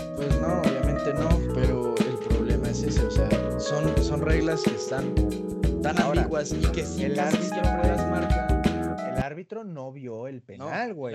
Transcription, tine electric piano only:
Already playing: E3 B3 D#4 C#5 D#5
0.31 B3 D#4 E4 C#5
0.49 D#5
0.64 E5
0.96 D#5
1.17 B4
1.50 A4
1.65 G#4
1.84 A4
1.99 G#4
2.29 G#3 A3 C#4 D#4
2.99 B4
3.18 C#5
3.33 D#5
3.66 C#5
3.86 A4
4.20 G#4
4.33 F#4
4.51 G#4
4.66 B4
4.98 F#3 G#3 D#4
6.97 F#3 G#3 D#4
7.32 D#5
7.52 G#5
7.66 F#5
7.99 D#5
8.32 F#5
8.99 E5

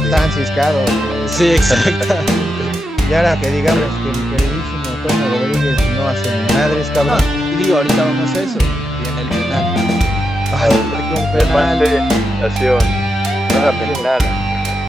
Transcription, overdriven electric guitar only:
Already playing: D3
0.16 G3
0.86 D3
1.56 G3
2.27 F3
2.72 muted overdriven electric guitar stroke
2.98 G2
3.68 A#2
4.38 D3
5.07 A3
5.53 D3
5.78 G3
6.48 D3
7.17 D4
7.88 C4
8.34 muted overdriven electric guitar stroke
8.59 D3
9.31 F3
9.99 G2
10.69 D3
11.14 G2
11.39 C3
12.10 G2
12.80 G3
13.50 F3
13.94 muted overdriven electric guitar stroke
14.20 G2

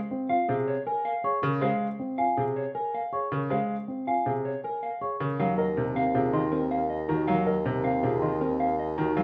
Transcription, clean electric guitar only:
0.29 F5
0.48 G#4
0.68 C#5
0.87 A#4
1.05 F5
1.24 C#5
1.43 A#4
1.62 F5
2.18 F5
2.37 G#4
2.56 C#5
2.75 A#4
2.94 F5
3.13 C#5
3.32 A#4
3.51 F5
4.08 F5
4.26 G#4
4.45 C#5
4.64 A#4
4.83 F5
5.02 C#5
5.20 A#4
5.39 F5
5.58 D#5
5.77 A#4
5.96 F5
6.15 G#4
6.33 D#5
6.52 A#4
6.71 F5
6.90 D#5
7.09 A#4
7.28 F5
7.47 D#5
7.65 A#4
7.84 F5
8.03 G#4
8.22 D#5
8.41 A#4
8.60 F5
8.79 D#5
8.98 A#4
9.17 F5

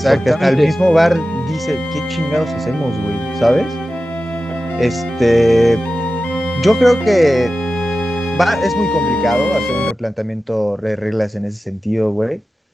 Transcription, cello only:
Already playing: F2
0.36 F2
1.56 E2
2.73 E2
3.92 E2
5.09 E2
6.24 F2
7.39 F2
8.54 D2
9.70 D#2

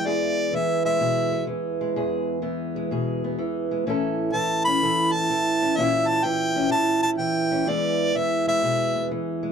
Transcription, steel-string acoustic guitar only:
Already playing: E3 G#3 B3
0.06 E2 G#4
0.53 E3 B3
0.85 G#3
1.00 B2 G#4
1.32 B3
1.47 E3
1.81 G#3
1.96 E2 G#4
2.42 E3 B3
2.76 G#3
2.91 B2 G#4
3.24 B3
3.39 E3
3.71 G#3
3.86 A2 E3 C#4 E4 A4
4.33 E3 E4
4.67 C#4
4.82 E3 A4
5.14 E4
5.30 E3
5.62 C#4
5.77 A#2 E3 C#4 E4 G4
6.24 E3 E4
6.56 C#4
6.70 E3 G4
7.03 E4
7.19 E3
7.52 C#4
7.66 E2 E3 G#3 B3 G#4
8.16 E3 B3
8.47 G#3
8.63 B2 G#4
8.96 B3
9.11 E3
9.43 G#3

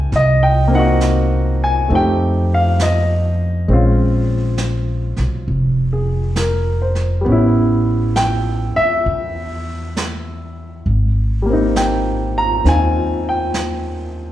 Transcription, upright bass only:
0.12 C2
1.90 F2
3.68 A#1
5.18 B1
5.48 F1
7.26 A1
8.77 muted upright bass stroke
9.06 E2
10.86 G#1
12.65 D#2

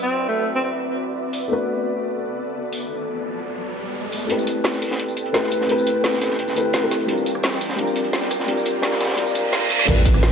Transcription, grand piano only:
Already playing: F#3 C4 D4 E4 B4
1.48 A3 B3 D4 F#4
1.53 B4
4.27 A3 C4 E4 G4
4.32 B4
5.33 A3 C4 E4 G4 B4
5.67 A3 C4 E4 G4
5.71 B4
6.55 A3 C4 E4 G4 B4
6.81 A3 C4 E4 G4 B4
7.06 G3 C4 D4 F4
7.11 A#4
7.76 G3 C4 D4 F4
7.81 A#4
8.46 G3 C4 D4 F4
8.51 A#4
8.81 G3 C4 D4 F4
8.85 A#4
9.15 G3 C4 D4 F4
9.20 A#4
9.33 G3 C4 D4 F4
9.38 A#4
9.50 G3 C4 D4 F4
9.55 A#4
9.68 G3 C4 D4 F4
9.73 A#4
9.85 A3 C4 E4 G4
9.90 B4

